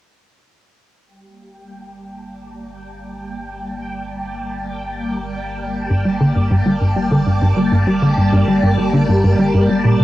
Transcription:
1.05 sub bass G1, string machine G3, synth texture G5
1.17 string machine A#3
1.34 string machine G4
1.62 string machine A5
2.16 string machine D5
5.90 analog synth bass G2
6.05 analog synth bass G3
6.20 analog synth bass D3
6.35 analog synth bass G2
6.51 analog synth bass G2
6.66 analog synth bass G3
6.81 analog synth bass G2
6.96 analog synth bass G3
7.11 analog synth bass D3
7.26 analog synth bass G2
7.42 analog synth bass G2
7.57 analog synth bass G3
7.72 analog synth bass G2
7.87 analog synth bass G3
8.02 analog synth bass D3
8.17 analog synth bass G2
8.32 analog synth bass G2
8.48 analog synth bass G3
8.63 analog synth bass G2
8.78 analog synth bass G3
8.93 analog synth bass D3
9.08 analog synth bass G2
9.23 analog synth bass G2
9.39 analog synth bass G3
9.54 analog synth bass G2
9.69 analog synth bass G3
9.84 analog synth bass A#2
9.99 analog synth bass C3

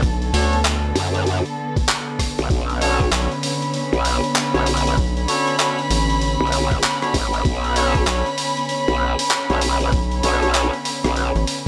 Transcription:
Already playing: string section D3 B3 A4, analog synth pad A5
0.03 analog synth bass B1, kick, open hi-hat
0.22 open hi-hat
0.33 analog synth bass D2, horn section C#4 D4 F#4 A4 C#5, open hi-hat
0.53 open hi-hat
0.65 clap, open hi-hat
0.95 wobble bass F#2, open hi-hat
1.15 open hi-hat
1.26 open hi-hat
1.46 open hi-hat
1.76 kick, open hi-hat
1.89 clap, open hi-hat
2.19 kick, cross-stick, open hi-hat
2.39 wobble bass B1, open hi-hat
2.50 wobble bass B1, string section C#4, kick, open hi-hat
2.56 analog synth pad B5
2.70 open hi-hat
2.81 horn section C#4 D4 F#4 A4 C#5, open hi-hat
3.00 kick, open hi-hat
3.12 analog synth bass B1, horn section C#4 D4 F#4 A4 C#5, clap, open hi-hat
3.32 open hi-hat
3.43 open hi-hat
3.62 open hi-hat
3.74 open hi-hat
3.93 wobble bass B1, open hi-hat
4.05 open hi-hat
4.24 open hi-hat
4.36 clap, open hi-hat
4.54 wobble bass B1, horn section C#4 D4 F#4 A4 C#5, open hi-hat
4.66 open hi-hat
4.77 open hi-hat
4.86 open hi-hat
4.87 open hi-hat
4.97 analog synth bass B1, kick, open hi-hat
5.17 open hi-hat
5.28 horn section C#4 D4 F#4 A4 C#5, open hi-hat
5.47 open hi-hat
5.59 horn section C#4 D4 F#4 A4 C#5, clap, open hi-hat
5.79 open hi-hat
5.90 analog synth bass A1, open hi-hat
6.10 open hi-hat
6.21 open hi-hat
6.41 wobble bass B1
6.47 open hi-hat
6.52 open hi-hat
6.71 kick, open hi-hat
6.83 clap, open hi-hat
7.02 horn section C#4 D4 F#4 A4 C#5, cross-stick, open hi-hat
7.14 wobble bass A1, kick, open hi-hat
7.33 open hi-hat
7.45 wobble bass B1, kick, open hi-hat
7.64 open hi-hat
7.76 horn section C#4 D4 F#4 A4 C#5, open hi-hat
7.95 kick, open hi-hat
8.07 analog synth bass B1, horn section C#4 D4 F#4 A4 C#5, clap, open hi-hat
8.26 open hi-hat
8.38 open hi-hat
8.57 open hi-hat
8.59 open hi-hat
8.63 open hi-hat
8.65 open hi-hat
8.67 open hi-hat
8.69 open hi-hat
8.88 wobble bass B1, open hi-hat
9.19 open hi-hat
9.31 clap, open hi-hat
9.50 wobble bass B1, horn section C#4 D4 F#4 A4 C#5, open hi-hat
9.61 open hi-hat
9.81 open hi-hat
9.92 analog synth bass B1, kick, open hi-hat
10.11 open hi-hat
10.23 wobble bass B1, horn section C#4 D4 F#4 A4 C#5, open hi-hat
10.43 open hi-hat
10.54 horn section C#4 D4 F#4 A4 C#5, clap, open hi-hat
10.73 open hi-hat
10.85 open hi-hat
11.04 wobble bass B1, cross-stick, open hi-hat
11.16 open hi-hat
11.35 analog synth bass A1, open hi-hat
11.47 open hi-hat

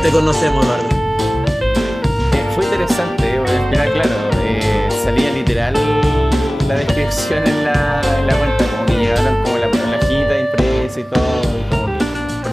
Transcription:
Already playing: upright piano G2 A#3 F4 G4 D5, alto saxophone A#4
0.05 upright bass G1, closed hi-hat, tambourine
0.33 upright piano A#3 F4 G4 D5, alto saxophone A4, closed hi-hat, tambourine
0.47 upright bass G1
0.62 upright piano A#3 F4 G4 D5, clean electric guitar D4 F4 A#4, snare, closed hi-hat, tambourine
0.76 muted upright bass stroke
0.89 upright bass F1, alto saxophone A4, kick, closed hi-hat, tambourine
1.18 upright bass A1, upright piano A2 A3 E4 G4 C5, closed hi-hat, tambourine
1.33 upright bass C2
1.45 upright bass A#1, alto saxophone D5, kick, snare, closed hi-hat, tambourine
1.61 upright bass A1, alto saxophone C5
1.75 upright bass G1, upright piano A3 E4 G4 D5, clean electric guitar C4 G4 A4, snare, closed hi-hat, tambourine
2.02 upright bass A1, alto saxophone A#4, kick, open hi-hat, tambourine
2.18 upright bass C2, snare
2.31 upright bass G1, upright piano G2 A#3 F4 G4 D5, horn section A#3 A#4, alto saxophone A4, kick, closed hi-hat, tambourine
2.61 upright piano A#3 F4 G4 D5, horn section C4 C5, alto saxophone A#4, closed hi-hat, tambourine
2.75 upright bass G1
2.89 upright piano A#3 F4 G4 D5, clean electric guitar D4 F4 A#4, horn section D4 D5, alto saxophone G4, snare, closed hi-hat, tambourine
3.04 muted upright bass stroke
3.18 upright bass F1, horn section A#3 A#4, alto saxophone G4, kick, closed hi-hat, tambourine
3.45 upright bass F#1, upright piano C4 F#4 A4 D5, horn section C4 C5, alto saxophone F#4, closed hi-hat, tambourine
3.72 alto saxophone D5, kick, snare, closed hi-hat, tambourine
3.77 horn section A3 A4
3.87 alto saxophone C5
4.03 upright piano C4 F#4 A4 D5, clean electric guitar C4 F#4 A4, snare, closed hi-hat, tambourine
4.30 upright bass G1, upright piano G2 A#3 F4 G4 D5, alto saxophone A#4, kick, closed hi-hat, tambourine
4.47 upright bass F#1
4.54 alto saxophone G#4
4.60 upright bass G1, alto saxophone A4, closed hi-hat, tambourine
4.88 upright piano A#3 F4 G4 D5, alto saxophone A#4, closed hi-hat, tambourine
5.03 upright bass G1
5.17 upright piano A#3 F4 G4 D5, clean electric guitar D4 F4 A#4, snare, closed hi-hat, tambourine
5.32 muted upright bass stroke
5.47 upright bass F1, kick, closed hi-hat, tambourine
5.74 upright bass A1, upright piano A2 A3 E4 G4 C5, alto saxophone A4, closed hi-hat, tambourine
6.03 upright bass C2, clean electric guitar E4 G4, kick, snare, closed hi-hat, tambourine
6.31 upright piano A3 E4 G4 C5, clean electric guitar C4 G4 A4, snare, closed hi-hat, tambourine
6.47 clean electric guitar E4 G4
6.60 upright bass A#1, kick, closed hi-hat, tambourine
6.75 upright bass F#1, snare
6.88 upright bass G1, upright piano G2 A#3 F4 G4 D5, horn section A#3 A#4, alto saxophone D5, kick, closed hi-hat, tambourine
7.17 upright piano A#3 F4 G4 D5, horn section C4 C5, closed hi-hat, tambourine
7.31 upright bass G1, alto saxophone D5
7.45 upright piano A#3 F4 G4 D5, horn section D4 D5, clean electric guitar D4 F4 A#4, snare, closed hi-hat, tambourine
7.60 muted upright bass stroke
7.74 upright bass F1, horn section A#3 A#4, kick, closed hi-hat, tambourine
8.02 upright bass F#1, upright piano C4 F#4 A4 D5, horn section C4 C5, alto saxophone C5, closed hi-hat, tambourine
8.30 upright bass A1, horn section A3 A4, alto saxophone D5, kick, snare, closed hi-hat, tambourine
8.46 alto saxophone C5
8.59 upright piano C4 F#4 A4 D5, clean electric guitar C4 F#4 A4, snare, closed hi-hat, tambourine
8.87 upright bass G1, upright piano G2 A#3 F4 G4 D5, alto saxophone A#4, kick, closed hi-hat, tambourine
9.02 upright bass F#1, snare
9.15 upright bass G1, alto saxophone A4, closed hi-hat, tambourine
9.44 upright piano A#3 F4 G4 D5, alto saxophone A#4, closed hi-hat, tambourine
9.59 upright bass G1
9.72 upright piano A#3 F4 G4 D5, clean electric guitar D4 E4 F4 G4 A#4, alto saxophone D5, snare, closed hi-hat, tambourine
9.87 clean electric guitar G4 A#4, muted upright bass stroke
10.01 upright bass F1, clean electric guitar A4 C5, kick, closed hi-hat, tambourine
10.15 clean electric guitar G4 A#4
10.58 upright bass A1, upright piano A2 A3 E4 G4 C5, clean electric guitar C4 E4 G4 A4, kick, snare, crash
11.15 upright bass D2, upright piano D3 A3 D4 F#4 C5, clean electric guitar C4 F#4 A4, kick, snare, crash
11.42 upright bass G1, upright piano G2 A#3 G4 D5, kick, closed hi-hat, tambourine
11.72 upright bass D2, alto saxophone A#4, kick, closed hi-hat, tambourine
11.87 alto saxophone G4
12.00 upright bass A#1, upright piano A#3 G4 D5, clean electric guitar D4 G4 A#4, alto saxophone D4, snare, closed hi-hat, tambourine
12.14 alto saxophone D4, closed hi-hat
12.28 upright bass A#1, closed hi-hat, tambourine
12.43 alto saxophone C4, closed hi-hat

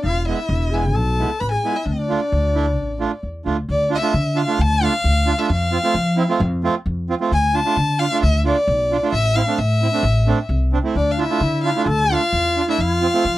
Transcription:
0.02 upright bass E1, clarinet F4
0.06 violin F5
0.25 accordion G#3 B3 E4, clarinet E4, violin E5
0.49 upright bass E1
0.70 accordion G#3 B3 E4, clarinet G#4, violin G#5
0.94 upright bass B1, clarinet A4, violin A5
1.19 accordion G#3 B3 E4
1.40 upright bass A1, clarinet B4, violin B5
1.51 clarinet G#4, violin G#5
1.64 accordion G#3 B3 E4
1.71 clarinet E4 F4
1.76 violin E5
1.85 upright bass D2, clarinet D4, violin D5
1.93 clarinet C4
1.99 clarinet D4
2.09 accordion A3 D4 F4
2.32 upright bass D2
2.55 accordion A3 D4 E4
2.78 upright bass A1
3.00 accordion A3 D4 F4
3.23 upright bass E2
3.45 upright bass D2, accordion A3 D4 F4
3.69 upright bass D2, violin D5
3.90 accordion D4 F4
3.95 violin E5
4.02 accordion A3 D4 F4
4.14 upright bass D3
4.36 accordion D4 F4, violin F5
4.47 accordion A3 D4 F4
4.59 upright bass D2, violin A5
4.82 accordion A3 D4 F4, violin F5
5.04 upright bass D2
5.27 accordion D4 F4
5.38 accordion A3 D4 F4, violin E5
5.49 upright bass F2, violin F5
5.72 accordion C4 F4
5.83 accordion A3 C4 F4
5.94 upright bass F3
6.17 accordion C4 E4
6.29 accordion A3 C4 F4
6.40 upright bass F2
6.64 accordion A3 C4 F4
6.86 upright bass F2
7.10 accordion C4 F4
7.21 accordion A3 C4 F4
7.31 upright bass D2, violin G#5
7.54 accordion D4 F4, violin A5
7.65 accordion A3 D4 F4
7.77 upright bass D3
7.99 accordion D4 F4, violin F5
8.12 accordion A3 D4 F4
8.23 upright bass D2, violin E5
8.45 accordion A3 D4 F4, violin D5
8.67 upright bass B1
8.91 accordion D4 F4
9.02 accordion A3 D4 F4
9.13 upright bass A1, violin E5
9.35 accordion C4 E4, violin F5
9.47 accordion A3 C4 D4
9.58 upright bass A2, violin E5
9.82 accordion C4 E4
9.93 accordion A3 C4 D4
10.03 upright bass A1
10.27 accordion A3 C4 D4
10.49 upright bass C2
10.73 accordion C4 D4
10.84 accordion A3 C4 E4
10.95 upright bass D2, clarinet D4, violin D5
11.11 violin F5
11.18 accordion D4 F4, clarinet E4, violin E5
11.30 accordion A3 D4 F4
11.41 upright bass D3, clarinet E4
11.64 accordion D4 F4, violin F5
11.76 accordion A3 D4 F4
11.86 upright bass D2, clarinet A4, violin A5
12.04 clarinet G#4
12.10 accordion A3 D4 F4, clarinet F4, violin F5
12.33 upright bass E2
12.57 accordion D4 F4
12.68 accordion A3 D4 E4, clarinet E4, violin E5
12.79 upright bass F2, clarinet F4, violin F5
13.01 accordion C4 F4
13.13 accordion A3 C4 F4
13.25 upright bass F3

